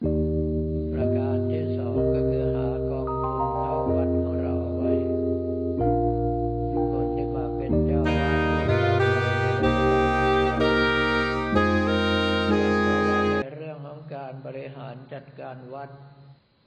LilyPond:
<<
  \new Staff \with { instrumentName = "Tine electric piano" } { \time 6/8 \key ees \major \tempo 4. = 63 << { r2. | r4. r16 <bes'' ees'''>16 <g'' c'''>16 <f'' bes''>16 <d'' g''>16 <bes' ees''>16~ | <bes' ees''>16 r2 r8. | r2. |
r2. | r2. | r2. | } \\ { <bes ees' g' d''>4 r8 <bes b f' g' dis''>4 r8 | <c' g' bes' ees''>4 r2 | <c' f' aes' ees''>4 r8 <c' f' g' aes' ees''>4 r8 | <des' d' f' bes' f''>4 r8 <d' f' bes' g''>4 r8 |
<bes ees' g' d''>4 r8 <b, f' g' dis''>4 r8 | <bes ees' g' c''>4 r8 <bes ees' g' ees''>4 r8 | <aes ees' f' c''>4 r8 <aes ees' f' bes'>4 r8 | } >> }
  \new Staff \with { instrumentName = "Tine electric piano" } { \clef bass \time 6/8 \key ees \major <ees, ees>4. g,4. | <c, c>2. | f,2. | <bes,, bes,>2. |
<ees, ees>4. g,4. | <c, c>2. | f,2. | }
  \new Staff \with { instrumentName = "Saxophone section" } { \time 6/8 \key ees \major << { r2. | r2. | r2. | r2. |
r8 ees'4 f'8 g'4 | g'4. bes'4 r8 | aes'8 bes'4 aes'4. | } \\ { r2. | r2. | r2. | r2. |
r8 <g bes>4 <ais b>8 <ais b>4 | <bes ees'>4. <ees' g'>4. | <c' ees'>8 ees'4 <c' ees'>4. | } >> }
>>